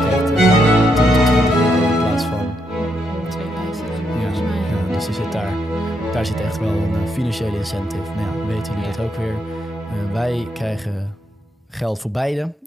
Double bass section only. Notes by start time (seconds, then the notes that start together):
Already playing: E2
0.37 A1
0.94 B1
1.52 E2
2.68 E2
3.23 E2
3.78 E2
4.33 E2
4.88 E2
5.42 E2
5.99 E2
6.60 E2
7.25 E2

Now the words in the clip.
krijgt eh 10 tot 20 euro in plaats van 2,50 volgens mij. Ja, dus er zit daar, daar zit echt wel een eh, financiële incentive. Nou ja, weten jullie Ja. dat ook weer? Eh, wij krijgen geld voor beide.